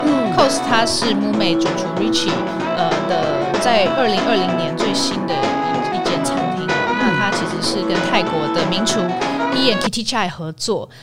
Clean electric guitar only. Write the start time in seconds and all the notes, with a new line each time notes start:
0.06 E2 B2
0.26 E2 B2
0.38 E2 C#3
0.57 E2 C#3
0.70 E2 B2
0.89 E2 B2
1.02 E2 C#3
1.20 E2 C#3
1.33 A2 E3
1.52 A2 E3
1.65 A2 F#3
1.84 A2 F#3
1.97 A2 E3
2.16 A2 E3
2.29 A2 F#3
2.47 A2 F#3
2.60 A#2 F3
2.79 A#2 F3
2.91 A#2 G3
3.10 A#2 G3
3.23 A#2 F3
3.42 A#2 F3
3.54 A#2 G3
3.73 A#2 G3
3.86 E2 B2
4.04 E2 B2
4.18 E2 C#3
4.36 E2 C#3
4.49 E2 B2
4.68 E2 B2
4.80 E2 C#3
4.99 E2 C#3
5.11 E2 B2
5.30 E2 B2
5.43 E2 C#3
5.62 E2 C#3
5.75 E2 B2
5.93 E2 B2
6.07 E2 C#3
6.25 E2 C#3
6.37 B2 F#3
6.57 B2 F#3
6.70 B2 G#3
6.89 B2 G#3
7.02 B2 F#3
7.21 B2 F#3
7.32 B2 G#3
7.51 B2 G#3
7.64 A2 E3
7.82 A2 E3
7.95 A2 F#3
8.14 A2 F#3
8.26 A2 E3
8.45 A2 E3
8.58 A2 F#3
8.76 A2 F#3
8.89 E2 B2
9.08 E2 B2
9.21 E2 C#3
9.39 E2 C#3
9.51 E2 B2
9.70 E2 B2
9.83 E2 C#3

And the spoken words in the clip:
嗯，Coast 他是 Mumei 主厨 Richie。呃的，在二零二零年最新的一一间餐厅哦，那他其实是跟泰国的名厨 Ian Kittichai 合作。